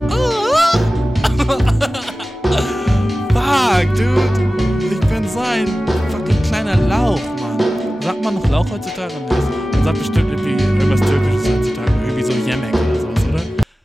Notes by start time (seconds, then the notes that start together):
Already playing: A3 B3 D4 F#4 D5 E5 A5
0.09 B1, closed hi-hat
0.30 closed hi-hat, tambourine
0.52 muted fingered electric bass stroke, closed hi-hat, tambourine
0.72 A1, snare, closed hi-hat, tambourine
0.94 B1, closed hi-hat
1.15 B1, kick, closed hi-hat, tambourine
1.37 closed hi-hat, tambourine
1.57 A1 B3 C#4 E4 A4 C#5 F#5 B5, kick, closed hi-hat, tambourine
1.80 closed hi-hat
2.01 closed hi-hat, tambourine
2.23 closed hi-hat, tambourine
2.44 C#2 G4, snare, closed hi-hat, tambourine
2.65 closed hi-hat
2.85 G1 G3 A3 B3 D4 D5 F#5, kick, closed hi-hat, tambourine
3.09 closed hi-hat, tambourine
3.30 F#4, kick, closed hi-hat, tambourine
3.52 closed hi-hat
3.73 G1, closed hi-hat, tambourine
3.95 closed hi-hat, tambourine
4.16 snare, closed hi-hat, tambourine
4.39 closed hi-hat
4.57 B1 D#3 A3 F#4 A4 C#5 F#5, closed hi-hat, tambourine
4.80 closed hi-hat, tambourine
5.01 D#4, kick, closed hi-hat, tambourine
5.23 closed hi-hat
5.43 C#4, closed hi-hat, tambourine
5.66 muted fingered electric bass stroke, closed hi-hat, tambourine
5.87 D#2, snare, closed hi-hat, tambourine
6.09 closed hi-hat
6.30 D#2 D4, kick, closed hi-hat, tambourine
6.52 closed hi-hat, tambourine
6.72 B1 A3 B3 D4 F#4 D5 E5 A5, kick, closed hi-hat, tambourine
6.95 B1, closed hi-hat
7.16 closed hi-hat, tambourine
7.37 closed hi-hat, tambourine
7.59 snare, closed hi-hat, tambourine
7.64 D#4
7.74 D4
7.80 B3, closed hi-hat
7.92 D4
8.01 closed hi-hat, tambourine
8.23 closed hi-hat, tambourine
8.43 A1 B3 C#4 E4 A4 C#5 F#5 B5, kick, closed hi-hat, tambourine
8.66 closed hi-hat
8.87 closed hi-hat, tambourine
9.09 closed hi-hat, tambourine
9.30 C#2 G4, snare, closed hi-hat, tambourine
9.52 closed hi-hat
9.71 G1 G3 A3 B3 D4 D5 F#5 B5, kick, closed hi-hat, tambourine
9.95 closed hi-hat, tambourine
10.16 F#4, kick, closed hi-hat, tambourine
10.37 closed hi-hat
10.58 G1, closed hi-hat, tambourine
10.80 closed hi-hat, tambourine
11.01 snare, closed hi-hat, tambourine
11.23 closed hi-hat
11.43 B1 A3 C#4 D#4 F#4 A4 C#5 D#5, closed hi-hat, tambourine
11.66 closed hi-hat, tambourine
11.87 D#4, kick, closed hi-hat, tambourine
12.09 closed hi-hat
12.30 C#4, closed hi-hat, tambourine
12.51 muted fingered electric bass stroke, closed hi-hat, tambourine
12.73 D#2, snare, closed hi-hat, tambourine
12.94 closed hi-hat
13.16 D#2, kick, closed hi-hat, tambourine
13.38 closed hi-hat, tambourine
13.58 B1 A3 B3 D4 F#4 D5 E5, kick, closed hi-hat, tambourine